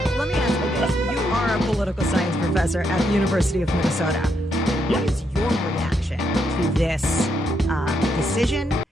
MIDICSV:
0, 0, Header, 1, 7, 480
1, 0, Start_track
1, 0, Tempo, 418994
1, 62, Time_signature, 4, 2, 24, 8
1, 10119, End_track
2, 0, Start_track
2, 0, Title_t, "Lead electric guitar"
2, 0, Program_c, 0, 29
2, 75, Note_on_c, 0, 71, 77
2, 1463, Note_off_c, 0, 71, 0
2, 10119, End_track
3, 0, Start_track
3, 0, Title_t, "Harmonica"
3, 0, Program_c, 1, 22
3, 888, Note_on_c, 1, 70, 73
3, 1030, Note_off_c, 1, 70, 0
3, 1057, Note_on_c, 1, 71, 88
3, 1506, Note_off_c, 1, 71, 0
3, 10119, End_track
4, 0, Start_track
4, 0, Title_t, "Reed electric piano"
4, 0, Program_c, 2, 4
4, 534, Note_on_c, 2, 56, 65
4, 539, Note_on_c, 2, 58, 60
4, 544, Note_on_c, 2, 61, 55
4, 552, Note_on_c, 2, 64, 51
4, 557, Note_on_c, 2, 66, 60
4, 823, Note_off_c, 2, 56, 0
4, 825, Note_off_c, 2, 58, 0
4, 828, Note_off_c, 2, 61, 0
4, 831, Note_off_c, 2, 64, 0
4, 834, Note_off_c, 2, 66, 0
4, 846, Note_on_c, 2, 57, 59
4, 852, Note_on_c, 2, 59, 53
4, 856, Note_on_c, 2, 62, 57
4, 862, Note_on_c, 2, 65, 49
4, 866, Note_on_c, 2, 67, 69
4, 1269, Note_off_c, 2, 57, 0
4, 1272, Note_off_c, 2, 59, 0
4, 1274, Note_off_c, 2, 62, 0
4, 1277, Note_off_c, 2, 65, 0
4, 1279, Note_off_c, 2, 67, 0
4, 2292, Note_on_c, 2, 55, 58
4, 2297, Note_on_c, 2, 58, 57
4, 2303, Note_on_c, 2, 62, 56
4, 2310, Note_on_c, 2, 64, 70
4, 2343, Note_off_c, 2, 64, 0
4, 2357, Note_on_c, 2, 64, 82
4, 2442, Note_off_c, 2, 55, 0
4, 2445, Note_off_c, 2, 58, 0
4, 2448, Note_off_c, 2, 62, 0
4, 2640, Note_off_c, 2, 64, 0
4, 2674, Note_on_c, 2, 62, 76
4, 2767, Note_off_c, 2, 62, 0
4, 2767, Note_on_c, 2, 55, 65
4, 2773, Note_on_c, 2, 58, 61
4, 2781, Note_on_c, 2, 62, 66
4, 2787, Note_on_c, 2, 64, 72
4, 2837, Note_on_c, 2, 67, 80
4, 2920, Note_off_c, 2, 55, 0
4, 2923, Note_off_c, 2, 58, 0
4, 2927, Note_off_c, 2, 62, 0
4, 2930, Note_off_c, 2, 64, 0
4, 2966, Note_off_c, 2, 67, 0
4, 2990, Note_on_c, 2, 64, 81
4, 3122, Note_off_c, 2, 64, 0
4, 3150, Note_on_c, 2, 67, 69
4, 3282, Note_off_c, 2, 67, 0
4, 3321, Note_on_c, 2, 64, 75
4, 3447, Note_off_c, 2, 64, 0
4, 3476, Note_on_c, 2, 69, 69
4, 3605, Note_off_c, 2, 69, 0
4, 3640, Note_on_c, 2, 67, 84
4, 3767, Note_off_c, 2, 67, 0
4, 3787, Note_on_c, 2, 69, 73
4, 3920, Note_off_c, 2, 69, 0
4, 3950, Note_on_c, 2, 67, 87
4, 4082, Note_off_c, 2, 67, 0
4, 4111, Note_on_c, 2, 72, 83
4, 4243, Note_off_c, 2, 72, 0
4, 4277, Note_on_c, 2, 69, 74
4, 4406, Note_off_c, 2, 69, 0
4, 4430, Note_on_c, 2, 72, 86
4, 4562, Note_off_c, 2, 72, 0
4, 4587, Note_on_c, 2, 62, 75
4, 4594, Note_on_c, 2, 70, 90
4, 5169, Note_on_c, 2, 55, 59
4, 5171, Note_off_c, 2, 62, 0
4, 5174, Note_on_c, 2, 58, 56
4, 5185, Note_on_c, 2, 62, 61
4, 5189, Note_on_c, 2, 64, 71
4, 5622, Note_off_c, 2, 55, 0
4, 5625, Note_off_c, 2, 58, 0
4, 5630, Note_off_c, 2, 62, 0
4, 5633, Note_off_c, 2, 64, 0
4, 5646, Note_on_c, 2, 55, 72
4, 5652, Note_on_c, 2, 58, 62
4, 5661, Note_on_c, 2, 62, 71
4, 5669, Note_on_c, 2, 67, 82
4, 5800, Note_off_c, 2, 55, 0
4, 5802, Note_off_c, 2, 58, 0
4, 5807, Note_off_c, 2, 62, 0
4, 5811, Note_off_c, 2, 67, 0
4, 5966, Note_off_c, 2, 70, 0
4, 7089, Note_on_c, 2, 55, 63
4, 7098, Note_on_c, 2, 58, 59
4, 7107, Note_on_c, 2, 62, 58
4, 7112, Note_on_c, 2, 64, 65
4, 7542, Note_off_c, 2, 55, 0
4, 7547, Note_off_c, 2, 58, 0
4, 7551, Note_off_c, 2, 62, 0
4, 7553, Note_off_c, 2, 64, 0
4, 7568, Note_on_c, 2, 55, 67
4, 7575, Note_on_c, 2, 58, 64
4, 7586, Note_on_c, 2, 62, 68
4, 7592, Note_on_c, 2, 64, 84
4, 7720, Note_off_c, 2, 55, 0
4, 7724, Note_off_c, 2, 58, 0
4, 7729, Note_off_c, 2, 62, 0
4, 7732, Note_off_c, 2, 64, 0
4, 8108, Note_on_c, 2, 64, 83
4, 8206, Note_on_c, 2, 55, 65
4, 8214, Note_off_c, 2, 64, 0
4, 8215, Note_on_c, 2, 58, 58
4, 8223, Note_on_c, 2, 62, 53
4, 8227, Note_on_c, 2, 64, 76
4, 8421, Note_off_c, 2, 62, 0
4, 8434, Note_on_c, 2, 62, 70
4, 8564, Note_off_c, 2, 62, 0
4, 8589, Note_on_c, 2, 67, 80
4, 8721, Note_off_c, 2, 67, 0
4, 8738, Note_off_c, 2, 64, 0
4, 8752, Note_on_c, 2, 64, 76
4, 8883, Note_off_c, 2, 64, 0
4, 8916, Note_on_c, 2, 67, 74
4, 8947, Note_off_c, 2, 55, 0
4, 8951, Note_off_c, 2, 58, 0
4, 9045, Note_off_c, 2, 67, 0
4, 9079, Note_on_c, 2, 64, 84
4, 9206, Note_off_c, 2, 64, 0
4, 9238, Note_on_c, 2, 69, 86
4, 9365, Note_off_c, 2, 69, 0
4, 9396, Note_on_c, 2, 67, 96
4, 9525, Note_off_c, 2, 67, 0
4, 9563, Note_on_c, 2, 69, 73
4, 9688, Note_off_c, 2, 69, 0
4, 9721, Note_on_c, 2, 67, 102
4, 9847, Note_off_c, 2, 67, 0
4, 9879, Note_on_c, 2, 72, 70
4, 10006, Note_off_c, 2, 72, 0
4, 10041, Note_on_c, 2, 69, 70
4, 10119, Note_off_c, 2, 69, 0
4, 10119, End_track
5, 0, Start_track
5, 0, Title_t, "Overdriven electric guitar"
5, 0, Program_c, 3, 29
5, 388, Note_on_c, 3, 69, 100
5, 391, Note_on_c, 3, 65, 86
5, 395, Note_on_c, 3, 59, 79
5, 400, Note_on_c, 3, 55, 80
5, 533, Note_off_c, 3, 55, 0
5, 539, Note_off_c, 3, 59, 0
5, 542, Note_off_c, 3, 65, 0
5, 546, Note_off_c, 3, 69, 0
5, 547, Note_on_c, 3, 55, 67
5, 553, Note_on_c, 3, 59, 72
5, 556, Note_on_c, 3, 65, 74
5, 562, Note_on_c, 3, 69, 74
5, 910, Note_off_c, 3, 55, 0
5, 913, Note_off_c, 3, 59, 0
5, 914, Note_off_c, 3, 65, 0
5, 917, Note_off_c, 3, 69, 0
5, 1340, Note_on_c, 3, 69, 85
5, 1342, Note_on_c, 3, 65, 82
5, 1348, Note_on_c, 3, 59, 80
5, 1352, Note_on_c, 3, 55, 72
5, 1491, Note_off_c, 3, 55, 0
5, 1499, Note_off_c, 3, 59, 0
5, 1500, Note_off_c, 3, 65, 0
5, 1502, Note_off_c, 3, 69, 0
5, 1505, Note_on_c, 3, 55, 64
5, 1512, Note_on_c, 3, 59, 67
5, 1514, Note_on_c, 3, 65, 76
5, 1519, Note_on_c, 3, 69, 73
5, 1869, Note_off_c, 3, 55, 0
5, 1872, Note_off_c, 3, 59, 0
5, 1873, Note_off_c, 3, 65, 0
5, 1876, Note_off_c, 3, 69, 0
5, 2298, Note_on_c, 3, 62, 82
5, 2300, Note_on_c, 3, 58, 81
5, 2305, Note_on_c, 3, 52, 82
5, 2311, Note_on_c, 3, 48, 74
5, 2444, Note_off_c, 3, 48, 0
5, 2451, Note_off_c, 3, 52, 0
5, 2453, Note_off_c, 3, 58, 0
5, 2458, Note_on_c, 3, 48, 75
5, 2459, Note_off_c, 3, 62, 0
5, 2465, Note_on_c, 3, 52, 62
5, 2467, Note_on_c, 3, 58, 78
5, 2472, Note_on_c, 3, 62, 75
5, 2826, Note_off_c, 3, 48, 0
5, 2829, Note_off_c, 3, 52, 0
5, 2830, Note_off_c, 3, 58, 0
5, 2833, Note_off_c, 3, 62, 0
5, 3256, Note_on_c, 3, 62, 83
5, 3261, Note_on_c, 3, 58, 76
5, 3266, Note_on_c, 3, 52, 82
5, 3271, Note_on_c, 3, 48, 68
5, 3404, Note_off_c, 3, 48, 0
5, 3408, Note_off_c, 3, 52, 0
5, 3411, Note_off_c, 3, 58, 0
5, 3416, Note_off_c, 3, 62, 0
5, 3418, Note_on_c, 3, 48, 66
5, 3422, Note_on_c, 3, 52, 71
5, 3424, Note_on_c, 3, 58, 79
5, 3429, Note_on_c, 3, 62, 72
5, 3786, Note_off_c, 3, 48, 0
5, 3788, Note_off_c, 3, 52, 0
5, 3789, Note_off_c, 3, 58, 0
5, 3791, Note_off_c, 3, 62, 0
5, 4216, Note_on_c, 3, 62, 108
5, 4219, Note_on_c, 3, 58, 78
5, 4224, Note_on_c, 3, 52, 84
5, 4228, Note_on_c, 3, 48, 83
5, 4371, Note_off_c, 3, 48, 0
5, 4374, Note_off_c, 3, 52, 0
5, 4378, Note_off_c, 3, 58, 0
5, 4381, Note_off_c, 3, 62, 0
5, 4385, Note_on_c, 3, 48, 61
5, 4388, Note_on_c, 3, 52, 68
5, 4392, Note_on_c, 3, 58, 72
5, 4396, Note_on_c, 3, 62, 72
5, 4749, Note_off_c, 3, 48, 0
5, 4750, Note_off_c, 3, 52, 0
5, 4753, Note_off_c, 3, 58, 0
5, 4755, Note_off_c, 3, 62, 0
5, 5174, Note_on_c, 3, 62, 82
5, 5179, Note_on_c, 3, 58, 86
5, 5182, Note_on_c, 3, 52, 83
5, 5187, Note_on_c, 3, 48, 69
5, 5325, Note_off_c, 3, 48, 0
5, 5330, Note_off_c, 3, 52, 0
5, 5335, Note_off_c, 3, 58, 0
5, 5337, Note_off_c, 3, 62, 0
5, 5338, Note_on_c, 3, 48, 74
5, 5344, Note_on_c, 3, 52, 73
5, 5349, Note_on_c, 3, 58, 80
5, 5351, Note_on_c, 3, 62, 73
5, 5706, Note_off_c, 3, 48, 0
5, 5709, Note_off_c, 3, 52, 0
5, 5711, Note_off_c, 3, 58, 0
5, 5712, Note_off_c, 3, 62, 0
5, 6140, Note_on_c, 3, 62, 103
5, 6146, Note_on_c, 3, 58, 87
5, 6152, Note_on_c, 3, 52, 80
5, 6156, Note_on_c, 3, 48, 78
5, 6290, Note_off_c, 3, 48, 0
5, 6297, Note_off_c, 3, 52, 0
5, 6299, Note_off_c, 3, 58, 0
5, 6303, Note_off_c, 3, 62, 0
5, 6304, Note_on_c, 3, 48, 70
5, 6311, Note_on_c, 3, 52, 79
5, 6313, Note_on_c, 3, 58, 74
5, 6315, Note_on_c, 3, 62, 74
5, 6669, Note_off_c, 3, 48, 0
5, 6672, Note_off_c, 3, 52, 0
5, 6673, Note_off_c, 3, 58, 0
5, 6674, Note_off_c, 3, 62, 0
5, 7093, Note_on_c, 3, 62, 95
5, 7099, Note_on_c, 3, 58, 84
5, 7104, Note_on_c, 3, 52, 74
5, 7107, Note_on_c, 3, 48, 70
5, 7249, Note_off_c, 3, 48, 0
5, 7254, Note_off_c, 3, 52, 0
5, 7259, Note_off_c, 3, 62, 0
5, 7262, Note_off_c, 3, 58, 0
5, 7263, Note_on_c, 3, 48, 70
5, 7268, Note_on_c, 3, 52, 73
5, 7274, Note_on_c, 3, 58, 69
5, 7277, Note_on_c, 3, 62, 70
5, 7628, Note_off_c, 3, 48, 0
5, 7631, Note_off_c, 3, 52, 0
5, 7634, Note_off_c, 3, 58, 0
5, 7635, Note_off_c, 3, 62, 0
5, 8058, Note_on_c, 3, 62, 94
5, 8063, Note_on_c, 3, 58, 83
5, 8072, Note_on_c, 3, 52, 77
5, 8073, Note_on_c, 3, 48, 74
5, 8207, Note_off_c, 3, 48, 0
5, 8211, Note_off_c, 3, 52, 0
5, 8219, Note_off_c, 3, 62, 0
5, 8220, Note_off_c, 3, 58, 0
5, 8220, Note_on_c, 3, 48, 71
5, 8225, Note_on_c, 3, 52, 69
5, 8233, Note_on_c, 3, 62, 70
5, 8234, Note_on_c, 3, 58, 79
5, 8587, Note_off_c, 3, 48, 0
5, 8589, Note_off_c, 3, 52, 0
5, 8593, Note_off_c, 3, 58, 0
5, 8593, Note_off_c, 3, 62, 0
5, 9017, Note_on_c, 3, 62, 84
5, 9021, Note_on_c, 3, 58, 76
5, 9023, Note_on_c, 3, 52, 75
5, 9028, Note_on_c, 3, 48, 65
5, 9167, Note_off_c, 3, 48, 0
5, 9172, Note_off_c, 3, 52, 0
5, 9179, Note_off_c, 3, 58, 0
5, 9181, Note_off_c, 3, 62, 0
5, 9181, Note_on_c, 3, 48, 62
5, 9186, Note_on_c, 3, 52, 69
5, 9193, Note_on_c, 3, 58, 73
5, 9196, Note_on_c, 3, 62, 81
5, 9546, Note_off_c, 3, 48, 0
5, 9549, Note_off_c, 3, 52, 0
5, 9552, Note_off_c, 3, 58, 0
5, 9554, Note_off_c, 3, 62, 0
5, 9979, Note_on_c, 3, 67, 88
5, 9983, Note_on_c, 3, 63, 84
5, 9989, Note_on_c, 3, 57, 80
5, 9992, Note_on_c, 3, 53, 81
5, 10119, Note_off_c, 3, 53, 0
5, 10119, Note_off_c, 3, 57, 0
5, 10119, Note_off_c, 3, 63, 0
5, 10119, Note_off_c, 3, 67, 0
5, 10119, End_track
6, 0, Start_track
6, 0, Title_t, "Fingered electric bass"
6, 0, Program_c, 4, 33
6, 62, Note_on_c, 4, 31, 78
6, 364, Note_off_c, 4, 31, 0
6, 382, Note_on_c, 4, 35, 86
6, 536, Note_off_c, 4, 35, 0
6, 545, Note_on_c, 4, 38, 78
6, 845, Note_off_c, 4, 38, 0
6, 861, Note_on_c, 4, 35, 79
6, 1016, Note_off_c, 4, 35, 0
6, 1025, Note_on_c, 4, 35, 77
6, 1482, Note_off_c, 4, 35, 0
6, 1505, Note_on_c, 4, 31, 72
6, 1806, Note_off_c, 4, 31, 0
6, 1820, Note_on_c, 4, 35, 78
6, 1983, Note_off_c, 4, 35, 0
6, 1983, Note_on_c, 4, 36, 68
6, 2284, Note_off_c, 4, 36, 0
6, 2296, Note_on_c, 4, 40, 87
6, 2454, Note_off_c, 4, 40, 0
6, 2463, Note_on_c, 4, 43, 83
6, 2765, Note_off_c, 4, 43, 0
6, 2776, Note_on_c, 4, 40, 81
6, 2933, Note_off_c, 4, 40, 0
6, 2943, Note_on_c, 4, 40, 80
6, 3401, Note_off_c, 4, 40, 0
6, 3422, Note_on_c, 4, 36, 84
6, 3724, Note_off_c, 4, 36, 0
6, 3736, Note_on_c, 4, 43, 83
6, 3893, Note_off_c, 4, 43, 0
6, 3901, Note_on_c, 4, 36, 81
6, 4204, Note_off_c, 4, 36, 0
6, 4217, Note_on_c, 4, 40, 85
6, 4374, Note_off_c, 4, 40, 0
6, 4378, Note_on_c, 4, 43, 84
6, 4683, Note_off_c, 4, 43, 0
6, 4694, Note_on_c, 4, 40, 84
6, 4852, Note_off_c, 4, 40, 0
6, 4863, Note_on_c, 4, 40, 79
6, 5321, Note_off_c, 4, 40, 0
6, 5342, Note_on_c, 4, 36, 84
6, 5644, Note_off_c, 4, 36, 0
6, 5664, Note_on_c, 4, 43, 89
6, 5814, Note_off_c, 4, 43, 0
6, 5820, Note_on_c, 4, 36, 79
6, 6124, Note_off_c, 4, 36, 0
6, 6136, Note_on_c, 4, 40, 86
6, 6294, Note_off_c, 4, 40, 0
6, 6306, Note_on_c, 4, 43, 85
6, 6606, Note_off_c, 4, 43, 0
6, 6622, Note_on_c, 4, 40, 91
6, 6777, Note_off_c, 4, 40, 0
6, 6783, Note_on_c, 4, 40, 76
6, 7241, Note_off_c, 4, 40, 0
6, 7262, Note_on_c, 4, 36, 90
6, 7564, Note_off_c, 4, 36, 0
6, 7577, Note_on_c, 4, 43, 83
6, 7734, Note_off_c, 4, 43, 0
6, 7744, Note_on_c, 4, 36, 72
6, 8045, Note_off_c, 4, 36, 0
6, 8061, Note_on_c, 4, 40, 90
6, 8216, Note_off_c, 4, 40, 0
6, 8225, Note_on_c, 4, 43, 80
6, 8525, Note_off_c, 4, 43, 0
6, 8539, Note_on_c, 4, 40, 87
6, 8694, Note_off_c, 4, 40, 0
6, 8706, Note_on_c, 4, 40, 78
6, 9162, Note_off_c, 4, 40, 0
6, 9189, Note_on_c, 4, 36, 76
6, 9488, Note_off_c, 4, 36, 0
6, 9502, Note_on_c, 4, 43, 78
6, 9656, Note_off_c, 4, 43, 0
6, 9663, Note_on_c, 4, 29, 76
6, 9964, Note_off_c, 4, 29, 0
6, 9979, Note_on_c, 4, 33, 87
6, 10119, Note_off_c, 4, 33, 0
6, 10119, End_track
7, 0, Start_track
7, 0, Title_t, "Drums"
7, 61, Note_on_c, 9, 42, 67
7, 63, Note_on_c, 9, 36, 97
7, 176, Note_off_c, 9, 42, 0
7, 177, Note_off_c, 9, 36, 0
7, 380, Note_on_c, 9, 36, 60
7, 381, Note_on_c, 9, 42, 50
7, 494, Note_off_c, 9, 36, 0
7, 495, Note_off_c, 9, 42, 0
7, 543, Note_on_c, 9, 42, 77
7, 561, Note_on_c, 9, 38, 95
7, 658, Note_off_c, 9, 42, 0
7, 675, Note_off_c, 9, 38, 0
7, 860, Note_on_c, 9, 42, 59
7, 975, Note_off_c, 9, 42, 0
7, 1017, Note_on_c, 9, 42, 76
7, 1021, Note_on_c, 9, 36, 91
7, 1132, Note_off_c, 9, 42, 0
7, 1136, Note_off_c, 9, 36, 0
7, 1335, Note_on_c, 9, 42, 65
7, 1450, Note_off_c, 9, 42, 0
7, 1518, Note_on_c, 9, 38, 53
7, 1633, Note_off_c, 9, 38, 0
7, 1680, Note_on_c, 9, 38, 64
7, 1794, Note_off_c, 9, 38, 0
7, 1832, Note_on_c, 9, 38, 96
7, 1946, Note_off_c, 9, 38, 0
7, 1978, Note_on_c, 9, 42, 71
7, 1980, Note_on_c, 9, 36, 98
7, 2092, Note_off_c, 9, 42, 0
7, 2095, Note_off_c, 9, 36, 0
7, 2291, Note_on_c, 9, 42, 51
7, 2295, Note_on_c, 9, 36, 66
7, 2406, Note_off_c, 9, 42, 0
7, 2410, Note_off_c, 9, 36, 0
7, 2456, Note_on_c, 9, 42, 68
7, 2473, Note_on_c, 9, 38, 109
7, 2571, Note_off_c, 9, 42, 0
7, 2588, Note_off_c, 9, 38, 0
7, 2775, Note_on_c, 9, 42, 57
7, 2890, Note_off_c, 9, 42, 0
7, 2938, Note_on_c, 9, 42, 69
7, 2940, Note_on_c, 9, 36, 95
7, 3052, Note_off_c, 9, 42, 0
7, 3055, Note_off_c, 9, 36, 0
7, 3255, Note_on_c, 9, 42, 58
7, 3370, Note_off_c, 9, 42, 0
7, 3411, Note_on_c, 9, 42, 71
7, 3429, Note_on_c, 9, 38, 99
7, 3526, Note_off_c, 9, 42, 0
7, 3543, Note_off_c, 9, 38, 0
7, 3738, Note_on_c, 9, 42, 66
7, 3755, Note_on_c, 9, 38, 32
7, 3852, Note_off_c, 9, 42, 0
7, 3869, Note_off_c, 9, 38, 0
7, 3899, Note_on_c, 9, 42, 73
7, 3900, Note_on_c, 9, 36, 95
7, 4013, Note_off_c, 9, 42, 0
7, 4014, Note_off_c, 9, 36, 0
7, 4214, Note_on_c, 9, 42, 51
7, 4217, Note_on_c, 9, 36, 56
7, 4329, Note_off_c, 9, 42, 0
7, 4331, Note_off_c, 9, 36, 0
7, 4380, Note_on_c, 9, 42, 81
7, 4397, Note_on_c, 9, 38, 107
7, 4494, Note_off_c, 9, 42, 0
7, 4512, Note_off_c, 9, 38, 0
7, 4696, Note_on_c, 9, 42, 64
7, 4713, Note_on_c, 9, 38, 28
7, 4810, Note_off_c, 9, 42, 0
7, 4827, Note_off_c, 9, 38, 0
7, 4858, Note_on_c, 9, 42, 78
7, 4859, Note_on_c, 9, 36, 99
7, 4972, Note_off_c, 9, 42, 0
7, 4974, Note_off_c, 9, 36, 0
7, 5176, Note_on_c, 9, 42, 69
7, 5193, Note_on_c, 9, 38, 32
7, 5291, Note_off_c, 9, 42, 0
7, 5308, Note_off_c, 9, 38, 0
7, 5335, Note_on_c, 9, 42, 81
7, 5352, Note_on_c, 9, 38, 103
7, 5450, Note_off_c, 9, 42, 0
7, 5467, Note_off_c, 9, 38, 0
7, 5654, Note_on_c, 9, 42, 63
7, 5671, Note_on_c, 9, 38, 33
7, 5768, Note_off_c, 9, 42, 0
7, 5785, Note_off_c, 9, 38, 0
7, 5812, Note_on_c, 9, 42, 79
7, 5818, Note_on_c, 9, 36, 106
7, 5926, Note_off_c, 9, 42, 0
7, 5933, Note_off_c, 9, 36, 0
7, 6133, Note_on_c, 9, 42, 50
7, 6136, Note_on_c, 9, 36, 60
7, 6248, Note_off_c, 9, 42, 0
7, 6250, Note_off_c, 9, 36, 0
7, 6291, Note_on_c, 9, 42, 72
7, 6308, Note_on_c, 9, 38, 99
7, 6405, Note_off_c, 9, 42, 0
7, 6422, Note_off_c, 9, 38, 0
7, 6616, Note_on_c, 9, 42, 65
7, 6633, Note_on_c, 9, 38, 34
7, 6730, Note_off_c, 9, 42, 0
7, 6747, Note_off_c, 9, 38, 0
7, 6779, Note_on_c, 9, 42, 70
7, 6781, Note_on_c, 9, 36, 92
7, 6796, Note_on_c, 9, 38, 25
7, 6894, Note_off_c, 9, 42, 0
7, 6895, Note_off_c, 9, 36, 0
7, 6911, Note_off_c, 9, 38, 0
7, 7099, Note_on_c, 9, 42, 55
7, 7214, Note_off_c, 9, 42, 0
7, 7264, Note_on_c, 9, 42, 70
7, 7282, Note_on_c, 9, 38, 101
7, 7379, Note_off_c, 9, 42, 0
7, 7396, Note_off_c, 9, 38, 0
7, 7585, Note_on_c, 9, 42, 61
7, 7699, Note_off_c, 9, 42, 0
7, 7742, Note_on_c, 9, 36, 99
7, 7743, Note_on_c, 9, 42, 66
7, 7857, Note_off_c, 9, 36, 0
7, 7858, Note_off_c, 9, 42, 0
7, 8059, Note_on_c, 9, 36, 55
7, 8062, Note_on_c, 9, 42, 49
7, 8174, Note_off_c, 9, 36, 0
7, 8177, Note_off_c, 9, 42, 0
7, 8225, Note_on_c, 9, 42, 73
7, 8243, Note_on_c, 9, 38, 93
7, 8340, Note_off_c, 9, 42, 0
7, 8357, Note_off_c, 9, 38, 0
7, 8545, Note_on_c, 9, 42, 61
7, 8660, Note_off_c, 9, 42, 0
7, 8703, Note_on_c, 9, 36, 96
7, 8703, Note_on_c, 9, 42, 80
7, 8817, Note_off_c, 9, 36, 0
7, 8818, Note_off_c, 9, 42, 0
7, 9023, Note_on_c, 9, 42, 65
7, 9040, Note_on_c, 9, 38, 31
7, 9138, Note_off_c, 9, 42, 0
7, 9155, Note_off_c, 9, 38, 0
7, 9179, Note_on_c, 9, 42, 81
7, 9196, Note_on_c, 9, 38, 112
7, 9293, Note_off_c, 9, 42, 0
7, 9311, Note_off_c, 9, 38, 0
7, 9502, Note_on_c, 9, 42, 65
7, 9617, Note_off_c, 9, 42, 0
7, 9661, Note_on_c, 9, 36, 101
7, 9662, Note_on_c, 9, 42, 69
7, 9776, Note_off_c, 9, 36, 0
7, 9776, Note_off_c, 9, 42, 0
7, 9976, Note_on_c, 9, 36, 63
7, 9979, Note_on_c, 9, 42, 48
7, 10091, Note_off_c, 9, 36, 0
7, 10094, Note_off_c, 9, 42, 0
7, 10119, End_track
0, 0, End_of_file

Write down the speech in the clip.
Let me ask you this. You are a political science professor at the University of Minnesota. What yes. is your reaction to this uh, decision?